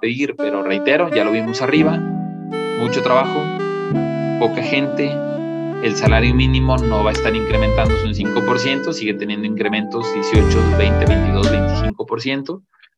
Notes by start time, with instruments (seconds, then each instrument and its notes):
0.39 tenor saxophone D4
1.11 tenor saxophone E4
1.47 tenor saxophone G4
1.76 fm electric piano E3 B3 D4
1.81 fm electric piano G3 F#5
2.52 tenor saxophone A4
2.88 tenor saxophone B4
3.23 tenor saxophone F#4
3.59 tenor saxophone G4
3.90 fm electric piano D3 A3 C4, tenor saxophone E4
3.95 fm electric piano E4 F#5
4.65 tenor saxophone D4
5.37 tenor saxophone E4
5.73 tenor saxophone G4
6.05 fingered electric bass C2, fm electric piano C3 C4 D4, kick, closed hi-hat
6.09 fm electric piano E4 A4
6.78 tenor saxophone A4, closed hi-hat
7.14 tenor saxophone A4, finger snap, closed hi-hat
7.50 fingered electric bass A1, tenor saxophone C5
7.85 fingered electric bass F#1, kick, closed hi-hat
7.89 tenor saxophone A4
8.19 fm electric piano G3 D4 E4
8.23 fm electric piano A4 B4, tenor saxophone B4
9.65 fm electric piano G5
10.01 tenor saxophone A4, fm electric piano B5
10.34 fingered electric bass E1, horn section D3 B3 G4, fm electric piano E3 B3 D4, analog synth pad A4 A5, kick, closed hi-hat, crash
10.38 fm electric piano G3 A4 F#5, tenor saxophone G4
10.74 tenor saxophone D4
11.06 fingered electric bass F#1, horn section B2 A3 D4, tenor saxophone E4, kick, closed hi-hat
11.43 tenor saxophone D4, snare, closed hi-hat
11.74 tenor saxophone D#4
11.78 fingered electric bass A1, tenor saxophone E4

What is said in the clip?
pedir, pero reitero, ya lo vimos arriba, mucho trabajo, poca gente, el salario mínimo no va a estar incrementándose un 5%, sigue teniendo incrementos 18, 20, 22, 25%.